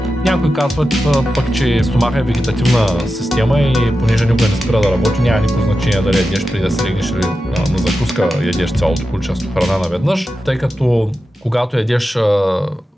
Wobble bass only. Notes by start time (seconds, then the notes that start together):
Already playing: B1
0.92 B1
1.79 B1
2.70 A#1
2.95 A1
3.31 B1
4.62 B1
5.27 B1
6.57 A1
7.44 B1
8.53 A1
8.75 B1
10.27 B1
11.57 B1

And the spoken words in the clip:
Някои казват пък, че стомаха е вегетативна система и понеже никога не спира да работи, няма никакво значение дали ядеш преди да си легнеш или на, закуска ядеш цялото количество храна наведнъж, тъй като когато ядеш